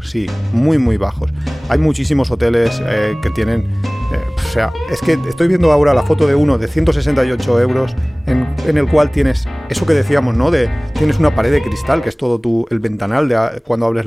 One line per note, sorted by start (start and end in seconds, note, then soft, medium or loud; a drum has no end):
0.26 0.52 G2 medium
0.26 snare loud
0.26 closed hi-hat medium
0.44 snare soft
0.74 0.85 A#2 medium
0.86 kick loud
0.86 closed hi-hat medium
1.03 muted fingered electric bass stroke soft
1.17 1.56 D2 loud
1.45 snare loud
1.45 closed hi-hat medium
1.63 1.88 D2 medium
1.63 snare soft
1.75 kick medium
2.05 2.30 D#2 medium
2.05 kick loud
2.05 closed hi-hat medium
2.64 2.90 C3 loud
2.64 2.96 D#5 loud
2.64 snare loud
2.64 closed hi-hat medium
2.96 3.85 C#5 medium
3.12 3.22 D#3 medium
3.23 kick loud
3.23 closed hi-hat medium
3.41 muted fingered electric bass stroke soft
3.54 3.93 G2 medium
3.83 4.40 C5 medium
3.83 snare loud
3.83 closed hi-hat medium
4.00 4.25 A#1 medium
4.00 snare soft
4.12 kick medium
4.42 4.67 D#2 loud
4.42 4.74 A#4 medium
4.42 kick medium
4.42 closed hi-hat medium
4.75 5.63 C#5 medium
5.01 5.27 C3 loud
5.01 snare loud
5.01 closed hi-hat medium
5.47 5.59 D#3 medium
5.60 5.71 C5 medium
5.60 kick loud
5.60 closed hi-hat medium
5.78 muted fingered electric bass stroke soft
5.91 6.30 G2 medium
5.91 6.47 A#4 medium
6.20 snare loud
6.20 closed hi-hat medium
6.37 6.62 F2 medium
6.49 kick medium
6.67 snare soft
6.79 7.05 A#1 medium
6.79 kick loud
6.79 closed hi-hat medium
7.08 7.28 A#2 medium
7.08 7.28 G#3 medium
7.08 7.28 C4 loud
7.08 7.29 D4 loud
7.38 7.64 G2 medium
7.38 snare loud
7.38 closed hi-hat medium
7.68 7.87 A#2 medium
7.68 7.88 G#3 medium
7.68 7.88 C4 loud
7.68 7.88 D4 loud
7.85 7.96 A#2 medium
7.97 kick loud
7.97 closed hi-hat medium
8.15 muted fingered electric bass stroke soft
8.27 8.67 D2 medium
8.27 8.47 A#2 medium
8.27 8.47 G#3 medium
8.27 8.47 C4 loud
8.27 8.47 D4 loud
8.57 snare loud
8.57 closed hi-hat medium
8.74 8.99 F2 medium
8.86 9.06 A#2 medium
8.86 9.06 G#3 medium
8.86 9.06 C4 medium
8.86 9.06 D4 medium
8.86 kick medium
9.16 9.42 A#1 loud
9.16 kick loud
9.16 closed hi-hat medium
9.45 9.65 A#2 medium
9.45 9.65 G#3 loud
9.45 9.66 C4 loud
9.45 9.66 D4 medium
9.75 10.01 G2 medium
9.75 snare loud
9.75 closed hi-hat medium
9.93 snare soft
10.05 10.24 A#2 medium
10.05 10.25 G#3 medium
10.05 10.25 C4 medium
10.05 10.25 D4 medium
10.22 10.33 A#2 medium
10.34 kick loud
10.34 closed hi-hat medium
10.52 muted fingered electric bass stroke soft
10.64 10.92 G#1 medium
10.64 10.83 A#2 medium
10.64 10.84 G#3 medium
10.64 10.84 C4 medium
10.64 10.84 D4 medium
10.94 11.21 G1 medium
10.94 11.51 A#4 medium
10.94 snare loud
10.94 closed hi-hat medium
11.13 snare soft
11.24 11.51 F1 medium
11.24 11.43 A#2 medium
11.24 11.44 G#3 medium
11.24 11.44 C4 medium
11.24 11.44 D4 medium
11.24 kick medium
11.42 snare soft
11.54 11.79 F1 loud
11.54 11.98 C5 medium
11.54 kick medium
11.54 closed hi-hat medium
11.83 12.03 F3 medium
11.83 12.03 A3 medium
11.83 12.03 D#4 medium
11.83 12.03 G4 medium
11.98 12.09 A#4 medium